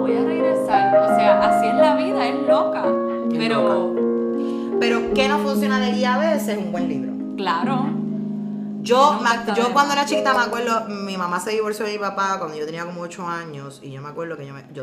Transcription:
felt piano
Already playing: C3 G#3 C4 D#4 A#4 C5 C#5 D#5
0.08 G#4 A#4
0.40 D#4 C5
0.73 C3 G5
0.92 D#5
1.08 G#3 F5
1.27 D#5
1.44 D#4 F5
1.78 C4 D#5
2.11 G#4 C#5
2.48 D#4 D#5
2.84 A#2 C#5
3.22 A#3
3.59 F4 C5
3.97 A#3 A#4
4.34 C#4
4.72 F4 G4
5.11 G#2 G#4
5.54 G#3
5.91 D#4
6.34 G#3
6.77 C4
7.20 D#4
7.62 G#1 D#2
10.08 G#4 C5 D#5

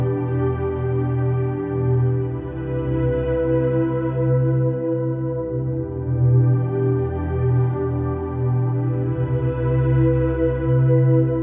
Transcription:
ambient pad
Already playing: E2 B2 D4 G4
1.68 C2 C3 E4 B4
4.94 E2 B2 D4 G4
8.21 C2 C3 E4 B4

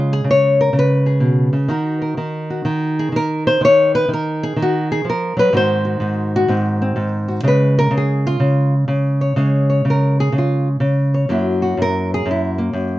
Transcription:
nylon-string guitar
Already playing: C#3 G#3 F4
0.13 G#4
0.24 C#3
0.31 C#5
0.61 A#4
0.73 C#3
0.79 B4
1.06 G#4
1.20 B2
1.53 C#3
1.68 D#3 D#4 F#4 A#4
2.02 A#4
2.17 D#3 A#4
2.50 F#4
2.65 D#3
2.99 G#4
3.12 D#3
3.16 A#4
3.47 C5
3.61 D#3 C#5
3.95 B4
4.08 D#3
4.13 A#4
4.43 G#4
4.56 D#3
4.62 F#4
4.92 G#4
5.05 F3
5.10 A#4
5.37 F#3 B4
5.53 G#2 D#3 C4 F#4
5.57 C5
5.85 F#4
6.00 G#2 F#4
6.36 F#4
6.48 G#2 C4
6.82 C4
6.96 G#2
7.28 F#4
7.43 C#3 G#3 G#4
7.48 B4
7.79 A#4
7.91 C#3
7.97 G#4
8.27 F4
8.40 C#3
8.88 C#3
9.21 C#5
9.36 C#3 G#3 G#4 C#5
9.70 C#5
9.85 C#3
9.90 A#4
10.20 G#4
10.32 C#3
10.38 F4
10.80 C#3
11.14 C#5
11.29 F#2 F#3 A#3 E4 F#4
11.62 F#4
11.77 F#2
11.82 A#4
12.14 G#4
12.26 F#2
12.31 E4
12.58 A#3
12.73 F#2

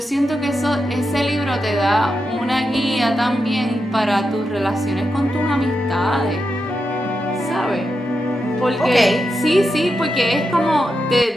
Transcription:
cello
0.14 G2 B3 D4
0.53 B3
0.90 D4 A4
1.26 B3 D4 G4
1.64 D4
2.00 B3 F#4
2.35 A2 C4 E4
2.72 D4
3.09 C4 D4
3.45 A3 C4 D4
3.80 G3 C4
4.18 A3 D4
4.55 G2 B3 D4
4.92 B3
5.28 D4 B4
5.63 B3 A4
5.99 D4
6.33 B3 G4
6.68 B2 B3 D4 F#4
7.05 G3
7.39 B3 E4
7.74 G3 B3 D4
8.10 B3
8.43 G3 A4
8.78 F3 B3 B4
9.12 G3
9.48 F3 D5
9.84 G3 E5
10.19 F3
10.53 G3 D5
10.88 C3 E3 G3 C5

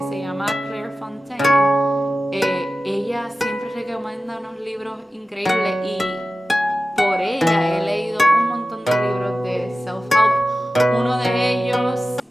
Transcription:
guzheng
Already playing: C#3 G#3 G#4 B4 C#5
0.48 E5
1.39 C#3
1.44 C#5
2.42 B4
3.41 B4
5.45 F#3 F#5
6.00 E5
6.50 G#5
6.98 F#5
7.26 E5
7.41 E3
7.47 E5
8.20 C#5
8.86 B2
8.91 B4
9.67 G#4
10.11 C#5
10.75 B2
10.80 B4
11.25 F#3
11.73 B3

